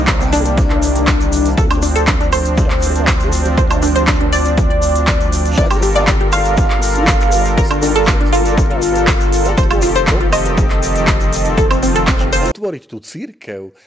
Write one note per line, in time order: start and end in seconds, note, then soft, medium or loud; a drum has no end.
0.00 1.55 C2 medium
0.00 1.54 C3 medium
0.00 1.54 D#3 medium
0.00 1.54 G3 medium
0.00 1.54 A#3 medium
0.00 9.54 D4 medium
0.07 0.15 C4 medium
0.07 kick loud
0.07 clap loud
0.07 closed hi-hat medium
0.07 shaker medium
0.21 0.28 C4 medium
0.21 closed hi-hat soft
0.21 shaker soft
0.32 1.48 D4 loud
0.32 open hi-hat loud
0.32 shaker medium
0.46 closed hi-hat medium
0.46 shaker soft
0.58 kick loud
0.58 closed hi-hat medium
0.58 shaker soft
0.70 clap soft
0.70 closed hi-hat soft
0.83 open hi-hat loud
0.83 shaker medium
0.96 closed hi-hat medium
0.96 shaker soft
1.07 kick loud
1.07 clap loud
1.07 closed hi-hat medium
1.07 shaker medium
1.21 closed hi-hat soft
1.21 shaker soft
1.33 open hi-hat loud
1.33 shaker medium
1.46 closed hi-hat medium
1.46 shaker soft
1.58 5.55 D2 medium
1.58 5.54 F3 medium
1.58 5.54 C4 medium
1.58 1.65 A4 loud
1.58 kick loud
1.58 closed hi-hat medium
1.58 shaker medium
1.71 1.78 D4 medium
1.71 closed hi-hat soft
1.71 high woodblock medium
1.71 shaker soft
1.82 1.90 D4 medium
1.82 open hi-hat loud
1.82 shaker medium
1.96 2.03 A4 medium
1.96 closed hi-hat medium
1.96 shaker soft
2.07 2.15 D4 medium
2.07 kick loud
2.07 clap loud
2.07 closed hi-hat medium
2.07 shaker medium
2.21 2.28 D4 medium
2.21 closed hi-hat soft
2.33 3.48 C5 loud
2.33 open hi-hat loud
2.33 high woodblock medium
2.33 shaker loud
2.45 closed hi-hat medium
2.45 shaker soft
2.58 kick loud
2.58 closed hi-hat medium
2.58 shaker medium
2.70 clap soft
2.70 closed hi-hat soft
2.82 open hi-hat loud
2.82 shaker loud
2.96 closed hi-hat medium
2.96 shaker soft
3.07 kick loud
3.07 clap loud
3.07 closed hi-hat medium
3.07 shaker medium
3.20 closed hi-hat soft
3.20 shaker soft
3.32 open hi-hat loud
3.32 shaker loud
3.45 closed hi-hat medium
3.45 shaker soft
3.58 3.65 C5 loud
3.58 kick loud
3.58 closed hi-hat medium
3.58 shaker medium
3.70 3.78 D4 medium
3.70 closed hi-hat soft
3.70 high woodblock medium
3.70 shaker soft
3.82 3.90 D4 medium
3.82 open hi-hat loud
3.82 shaker loud
3.96 4.03 C5 loud
3.96 closed hi-hat medium
3.96 shaker soft
4.07 4.15 D4 medium
4.07 kick loud
4.07 clap loud
4.07 closed hi-hat medium
4.07 shaker medium
4.21 4.28 D4 medium
4.21 closed hi-hat soft
4.32 5.48 D5 loud
4.32 open hi-hat loud
4.32 shaker loud
4.45 closed hi-hat medium
4.45 shaker soft
4.57 kick loud
4.57 closed hi-hat medium
4.57 shaker medium
4.71 closed hi-hat soft
4.82 open hi-hat loud
4.82 shaker loud
4.95 closed hi-hat medium
4.95 shaker soft
5.07 kick loud
5.07 clap loud
5.07 closed hi-hat medium
5.07 shaker medium
5.21 closed hi-hat soft
5.21 shaker soft
5.32 open hi-hat loud
5.32 shaker loud
5.46 closed hi-hat medium
5.46 shaker soft
5.58 9.55 G1 medium
5.58 9.54 G3 medium
5.58 9.54 F4 medium
5.58 12.52 A4 medium
5.58 9.54 A#4 medium
5.58 5.65 D5 loud
5.58 kick loud
5.58 closed hi-hat medium
5.58 shaker medium
5.71 5.78 G4 medium
5.71 closed hi-hat soft
5.71 high woodblock medium
5.71 shaker soft
5.82 5.90 G4 medium
5.82 open hi-hat loud
5.82 shaker loud
5.96 6.03 D5 loud
5.96 closed hi-hat medium
5.96 shaker soft
6.07 6.15 G4 medium
6.07 kick loud
6.07 clap loud
6.07 closed hi-hat medium
6.07 shaker medium
6.21 6.28 G4 medium
6.21 closed hi-hat soft
6.32 7.48 F5 loud
6.32 open hi-hat loud
6.32 high woodblock medium
6.32 shaker medium
6.46 closed hi-hat medium
6.46 shaker soft
6.57 kick loud
6.57 closed hi-hat medium
6.57 shaker medium
6.70 clap soft
6.70 closed hi-hat soft
6.82 open hi-hat loud
6.82 shaker loud
6.95 closed hi-hat medium
6.95 shaker soft
7.07 kick loud
7.07 clap loud
7.07 closed hi-hat medium
7.07 shaker medium
7.21 closed hi-hat soft
7.21 shaker soft
7.32 open hi-hat loud
7.32 shaker loud
7.46 closed hi-hat medium
7.46 shaker soft
7.58 7.65 A#4 loud
7.58 kick loud
7.58 closed hi-hat medium
7.58 shaker medium
7.70 7.78 D4 medium
7.70 closed hi-hat soft
7.70 high woodblock medium
7.70 shaker soft
7.82 7.90 D4 medium
7.82 open hi-hat loud
7.82 shaker loud
7.96 8.03 A4 loud
7.96 closed hi-hat medium
7.96 shaker soft
8.07 8.15 D4 medium
8.07 kick loud
8.07 clap loud
8.07 closed hi-hat medium
8.07 shaker medium
8.21 8.28 D4 medium
8.21 closed hi-hat soft
8.33 9.48 F4 loud
8.33 open hi-hat loud
8.33 shaker medium
8.45 closed hi-hat medium
8.45 shaker soft
8.58 kick loud
8.58 closed hi-hat medium
8.58 shaker medium
8.71 closed hi-hat soft
8.82 open hi-hat loud
8.82 shaker loud
8.96 closed hi-hat medium
8.96 shaker soft
9.07 kick loud
9.07 clap loud
9.07 closed hi-hat medium
9.07 shaker medium
9.20 closed hi-hat soft
9.20 shaker soft
9.32 open hi-hat loud
9.32 shaker loud
9.46 closed hi-hat soft
9.46 shaker soft
9.58 12.52 F1 medium
9.58 12.52 D#3 medium
9.58 12.52 F3 medium
9.58 12.52 C4 medium
9.58 11.56 G4 medium
9.58 9.65 C5 loud
9.58 kick loud
9.58 closed hi-hat medium
9.58 shaker soft
9.71 9.78 F4 medium
9.71 closed hi-hat soft
9.71 high woodblock medium
9.71 shaker soft
9.82 9.90 F4 medium
9.82 open hi-hat loud
9.82 shaker loud
9.96 10.03 C5 loud
9.96 closed hi-hat medium
9.96 shaker soft
10.07 10.15 F4 medium
10.07 kick loud
10.07 clap loud
10.07 closed hi-hat medium
10.07 shaker medium
10.21 10.28 F4 medium
10.21 closed hi-hat soft
10.32 11.48 D#5 medium
10.32 open hi-hat loud
10.32 high woodblock medium
10.32 shaker medium
10.46 closed hi-hat medium
10.46 shaker soft
10.57 kick loud
10.57 closed hi-hat medium
10.57 shaker soft
10.70 clap soft
10.70 closed hi-hat soft
10.83 open hi-hat loud
10.83 shaker medium
10.96 closed hi-hat medium
10.96 shaker soft
11.07 kick loud
11.07 clap loud
11.07 closed hi-hat medium
11.07 shaker medium
11.20 closed hi-hat soft
11.20 shaker soft
11.33 open hi-hat loud
11.33 shaker loud
11.45 closed hi-hat medium
11.45 shaker soft
11.58 12.52 F4 medium
11.58 11.65 A4 loud
11.58 kick loud
11.58 closed hi-hat medium
11.58 shaker soft
11.71 11.78 C4 medium
11.71 closed hi-hat soft
11.71 high woodblock medium
11.71 shaker soft
11.83 11.90 C4 medium
11.83 open hi-hat loud
11.83 shaker medium
11.95 12.03 A4 loud
11.95 closed hi-hat medium
11.95 shaker soft
12.07 12.15 C4 medium
12.07 kick loud
12.07 clap loud
12.07 closed hi-hat medium
12.07 shaker soft
12.21 12.28 C4 medium
12.21 closed hi-hat soft
12.33 12.52 C5 loud
12.33 open hi-hat loud
12.33 shaker medium
12.46 closed hi-hat medium
12.46 shaker soft